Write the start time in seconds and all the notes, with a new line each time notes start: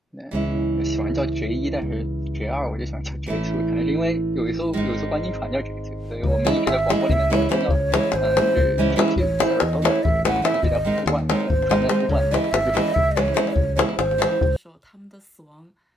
0.31 C#2 E3 G#3 C#4 E4
1.82 C#2
3.26 A1 E3 A3 C#4 E4
4.73 G#1 D#3 G#3 C4 D#4
6.23 C#2 C#5, davul low
6.45 E3 G#3 C#4 E4, davul high
6.51 D#5
6.56 davul high
6.67 G#1 E5, davul high
6.79 davul high
6.89 E3 G#3 C#4 E4 D#5, davul high
7.01 davul high
7.09 C#2 E5, davul low
7.30 E3 G#3 C#4 E4, davul high
7.34 C#5
7.42 davul high
7.49 E3 G#3 C#4 E4, davul high
7.54 C5
7.61 davul high
7.68 C#2 C#5, davul low
7.92 E3 G#3 C#4 E4, davul high
7.96 C#5
8.03 davul high
8.12 G#1 C5, davul high
8.25 davul high
8.37 E3 G#3 C#4 E4, davul high
8.47 davul high
8.57 C#2, davul low
8.78 E3 G#3 C#4 E4
8.90 davul high
8.96 E3 G#3 C#4 E4, davul high
9.08 davul high
9.16 A1 C#5, davul low
9.39 E3 A3 C#4 E4, davul high
9.43 C5
9.52 davul high
9.60 E2 D#5, davul high
9.73 davul high
9.82 E3 A3 C#4 E4 C#5, davul high
9.96 davul high
10.03 A1 E5, davul low
10.25 E3 A3 C#4 E4 F#5, davul high
10.36 davul high
10.42 E3 A3 C#4 E4 E5, davul high
10.54 davul high
10.63 G#1 D#5, davul low
10.75 davul high
10.85 D#3 G#3 C4 D#4
10.98 davul high
11.06 D#2, davul high
11.19 davul high
11.29 D#3 G#3 C4 D#4 C#5, davul high
11.41 davul high
11.49 G#1 C5, davul low
11.62 davul high
11.69 D#3 G#3 C4 D#4, davul high
11.82 davul high
11.89 D#3 G#3 C4 D#4 C5, davul high
12.00 davul high
12.09 C#2 C#5, davul low
12.31 E3 G#3 C#4 E4 D#5, davul high
12.44 davul high
12.52 G#1 E5, davul high
12.67 davul high
12.74 E3 G#3 C#4 E4 D#5, davul high
12.88 davul high
12.94 C#2 E5, davul low
13.11 D#5
13.16 E3 G#3 C#4 E4 C#5, davul high
13.28 davul high
13.34 E3 G#3 C#4 E4 C5, davul high
13.47 D#5, davul high
13.53 C#2 C#5, davul low
13.75 E3 G#3 C#4 E4 C#5, davul high
13.89 davul high
13.95 G#1 C5, davul high
14.11 davul high
14.18 E3 G#3 C#4 E4, davul high
14.31 davul high
14.41 C#2, davul low